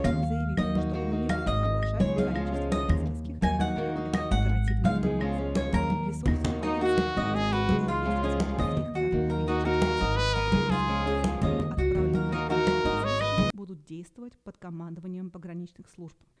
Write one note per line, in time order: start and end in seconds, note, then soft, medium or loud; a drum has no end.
0.00 0.54 D#2 loud
0.00 0.22 F3 medium
0.00 0.22 G#3 medium
0.00 0.22 C#4 medium
0.00 0.22 F4 medium
0.04 0.54 F5 loud
0.04 high conga soft
0.04 low conga medium
0.04 claves medium
0.22 muted steel-string acoustic guitar stroke medium
0.22 high conga soft
0.40 high conga soft
0.57 1.41 D#2 medium
0.57 0.75 D#3 medium
0.57 0.76 A#3 medium
0.57 0.76 D#4 medium
0.57 0.76 F#4 medium
0.57 0.75 D#5 medium
0.57 high conga medium
0.57 claves medium
0.75 0.92 A#3 medium
0.75 0.93 D#4 medium
0.75 0.93 F#4 medium
0.75 high conga medium
0.93 1.10 D#3 medium
0.93 1.11 A#3 medium
0.93 1.11 D#4 medium
0.93 1.11 F#4 medium
0.93 high conga soft
1.11 1.65 A#3 medium
1.11 1.64 D#4 medium
1.11 1.64 F#4 medium
1.11 high conga soft
1.29 1.47 F5 loud
1.29 high conga medium
1.29 claves medium
1.46 1.96 G#1 loud
1.46 1.97 D#5 loud
1.46 high conga soft
1.64 muted steel-string acoustic guitar stroke medium
1.64 high conga soft
1.82 high conga soft
1.82 claves medium
1.99 2.83 C#2 medium
1.99 2.17 G#3 medium
1.99 2.16 B3 medium
1.99 2.16 D#4 medium
1.99 2.15 G#4 medium
1.99 2.17 C#5 medium
1.99 high conga medium
2.16 2.34 G#3 medium
2.16 2.35 B3 medium
2.16 2.34 D#4 medium
2.16 2.34 G#4 medium
2.16 2.68 F5 medium
2.16 high conga medium
2.34 2.52 C#3 medium
2.34 2.52 F3 medium
2.34 2.52 G#3 medium
2.34 2.52 C#4 medium
2.34 2.51 F4 medium
2.34 high conga soft
2.34 claves medium
2.52 3.05 F3 medium
2.52 3.05 G#3 medium
2.52 3.06 C#4 medium
2.52 3.05 F4 medium
2.52 high conga soft
2.72 2.89 D#5 loud
2.72 high conga medium
2.88 3.38 D#2 loud
2.88 high conga soft
2.88 low conga medium
2.88 claves medium
3.06 muted steel-string acoustic guitar stroke medium
3.06 high conga soft
3.25 high conga soft
3.41 4.26 D#2 medium
3.41 3.59 D#3 soft
3.41 3.60 A#3 medium
3.41 3.59 D#4 medium
3.41 3.58 F#4 medium
3.41 3.60 G#5 loud
3.41 high conga medium
3.41 claves medium
3.59 3.76 A#3 medium
3.59 3.77 D#4 medium
3.59 3.77 F#4 medium
3.59 4.10 F#5 loud
3.59 high conga medium
3.76 3.94 D#3 medium
3.76 3.95 A#3 medium
3.76 3.95 D#4 medium
3.76 3.94 F#4 medium
3.76 high conga soft
3.96 4.49 A#3 medium
3.96 4.48 D#4 medium
3.96 4.48 F#4 medium
3.96 high conga soft
4.14 4.31 D#5 medium
4.14 high conga medium
4.14 claves medium
4.31 4.81 G#1 loud
4.31 4.81 F#5 loud
4.31 high conga soft
4.48 muted steel-string acoustic guitar stroke medium
4.48 high conga soft
4.67 high conga soft
4.67 claves medium
4.84 5.68 C#2 medium
4.84 5.02 G#3 soft
4.84 5.03 B3 medium
4.84 5.02 D#4 medium
4.84 5.01 G#4 medium
4.84 4.96 F5 medium
4.84 high conga medium
5.03 5.20 G#3 medium
5.03 5.21 B3 medium
5.03 5.20 D#4 medium
5.03 5.20 G#4 medium
5.03 high conga medium
5.20 5.37 C#3 medium
5.20 5.38 F3 medium
5.20 5.38 G#3 medium
5.20 5.37 C#4 medium
5.20 5.37 F4 medium
5.20 high conga soft
5.20 claves medium
5.38 5.91 F3 medium
5.38 5.91 G#3 medium
5.38 5.91 C#4 medium
5.38 5.91 F4 medium
5.38 high conga soft
5.55 5.74 C#5 medium
5.55 high conga medium
5.73 6.23 D#2 medium
5.73 6.07 A#4 loud
5.73 high conga medium
5.73 claves medium
5.90 muted steel-string acoustic guitar stroke medium
5.90 high conga medium
6.26 7.10 D#2 medium
6.26 6.44 D#3 medium
6.26 6.44 A#3 medium
6.26 6.44 D#4 medium
6.26 6.43 F#4 medium
6.26 low conga loud
6.26 claves medium
6.44 6.62 A#3 medium
6.44 6.62 D#4 medium
6.44 6.62 F#4 medium
6.44 low conga medium
6.62 6.80 D#3 medium
6.62 6.80 A#3 medium
6.62 6.80 D#4 medium
6.62 6.79 F#4 medium
6.62 high conga soft
6.80 6.98 A#3 medium
6.80 6.98 D#4 medium
6.80 6.98 F#4 medium
6.80 7.15 F#4 medium
6.80 7.36 F#4 loud
6.80 high conga soft
6.98 7.15 D#3 medium
6.98 7.16 A#3 soft
6.98 7.16 D#4 soft
6.98 7.16 F#4 medium
6.98 high conga medium
7.16 7.66 G#1 loud
7.16 7.34 A#3 medium
7.16 7.34 D#4 medium
7.16 7.34 F#4 medium
7.16 7.51 D#5 medium
7.16 high conga soft
7.33 7.54 G#4 loud
7.33 muted steel-string acoustic guitar stroke medium
7.33 high conga soft
7.51 7.79 F#4 loud
7.51 7.87 B4 medium
7.51 high conga soft
7.69 8.53 C#2 loud
7.69 8.04 G#3 medium
7.69 8.05 B3 medium
7.69 8.05 D#4 medium
7.69 8.05 G#4 medium
7.69 high conga medium
7.79 7.89 F#4 medium
7.88 8.59 F4 medium
7.88 8.22 F4 medium
8.05 8.22 C#3 medium
8.05 8.23 F3 medium
8.05 8.23 G#3 medium
8.05 8.22 C#4 medium
8.05 8.21 F4 medium
8.05 high conga soft
8.22 8.39 F3 medium
8.22 8.39 G#3 medium
8.22 8.40 C#4 medium
8.22 8.40 F4 medium
8.22 8.58 G#4 medium
8.22 high conga soft
8.40 8.58 F3 soft
8.40 8.58 G#3 medium
8.40 8.57 C#4 medium
8.40 8.57 F4 medium
8.40 high conga loud
8.58 9.09 D#2 medium
8.58 8.76 F3 medium
8.58 8.76 G#3 medium
8.58 8.76 C#4 medium
8.58 8.75 F4 medium
8.58 8.93 D#5 medium
8.58 high conga soft
8.58 low conga medium
8.76 muted steel-string acoustic guitar stroke medium
8.76 high conga soft
8.76 low conga medium
8.94 9.29 F#4 medium
8.94 high conga soft
9.11 9.95 D#2 loud
9.11 9.46 D#3 medium
9.11 9.47 A#3 soft
9.11 9.48 D#4 medium
9.11 9.48 F#4 medium
9.11 high conga soft
9.30 9.47 A#4 medium
9.47 9.64 D#3 medium
9.47 9.64 A#3 medium
9.47 9.65 D#4 medium
9.47 9.64 D#4 medium
9.47 9.67 F#4 loud
9.47 9.63 F#4 medium
9.47 high conga soft
9.64 9.82 A#3 medium
9.64 9.82 D#4 medium
9.64 9.82 F#4 medium
9.64 10.00 F#4 medium
9.64 10.18 A#4 loud
9.64 high conga soft
9.82 10.00 D#3 soft
9.82 10.00 A#3 soft
9.82 10.00 D#4 medium
9.82 9.99 F#4 medium
9.82 high conga loud
10.00 10.50 G#1 medium
10.00 10.17 A#3 medium
10.00 10.17 D#4 medium
10.00 10.18 F#4 medium
10.00 10.35 D#5 medium
10.00 high conga soft
10.16 10.35 B4 loud
10.16 muted steel-string acoustic guitar stroke medium
10.16 high conga soft
10.34 10.70 B3 medium
10.34 10.72 A#4 loud
10.34 high conga soft
10.52 11.37 C#2 loud
10.52 10.88 G#3 medium
10.52 10.88 B3 soft
10.52 10.88 D#4 medium
10.52 10.89 G#4 medium
10.52 high conga medium
10.70 11.06 F4 medium
10.70 11.42 G#4 loud
10.70 high conga medium
10.88 11.06 C#3 medium
10.88 11.06 F3 medium
10.88 11.06 G#3 medium
10.88 11.05 C#4 medium
10.88 11.04 F4 medium
10.88 high conga soft
11.06 11.23 F3 medium
11.06 11.24 G#3 medium
11.06 11.24 C#4 medium
11.06 11.24 F4 medium
11.06 11.42 G#4 medium
11.06 high conga soft
11.24 11.42 F3 soft
11.24 11.42 G#3 soft
11.24 11.42 C#4 medium
11.24 11.42 F4 medium
11.24 high conga loud
11.42 11.76 D#2 loud
11.42 11.61 F3 medium
11.42 11.61 G#3 medium
11.42 11.61 C#4 medium
11.42 11.60 F4 medium
11.42 11.77 D#5 medium
11.42 high conga soft
11.42 low conga medium
11.60 muted steel-string acoustic guitar stroke medium
11.60 high conga soft
11.60 low conga medium
11.77 11.94 C#2 medium
11.77 12.13 F#4 medium
11.77 high conga soft
11.95 12.79 D#2 medium
11.95 12.30 D#3 soft
11.95 12.31 A#3 medium
11.95 12.31 D#4 medium
11.95 12.32 F#4 medium
11.95 high conga soft
12.13 12.32 A#4 medium
12.13 high conga medium
12.31 12.48 D#3 medium
12.31 12.49 A#3 medium
12.31 12.49 D#4 medium
12.31 12.49 F#4 medium
12.31 12.48 A#4 medium
12.31 high conga soft
12.49 12.66 A#3 medium
12.49 12.67 D#4 medium
12.49 12.67 F#4 medium
12.49 12.84 F#4 medium
12.49 13.06 A#4 loud
12.49 high conga soft
12.67 12.84 D#3 medium
12.67 12.84 A#3 soft
12.67 12.84 D#4 medium
12.67 12.84 F#4 medium
12.67 high conga medium
12.67 claves medium
12.84 13.34 G#1 medium
12.84 13.02 A#3 medium
12.84 13.01 D#4 medium
12.84 13.02 F#4 medium
12.84 13.20 D#5 medium
12.84 high conga soft
13.02 13.22 C#5 loud
13.02 muted steel-string acoustic guitar stroke medium
13.02 high conga soft
13.20 13.50 B4 medium
13.20 13.50 D#5 loud
13.20 high conga soft
13.20 claves medium
13.37 13.50 C#2 medium
13.37 13.50 G#3 medium
13.37 13.50 B3 medium
13.37 13.50 D#4 medium
13.37 13.50 G#4 medium
13.37 high conga medium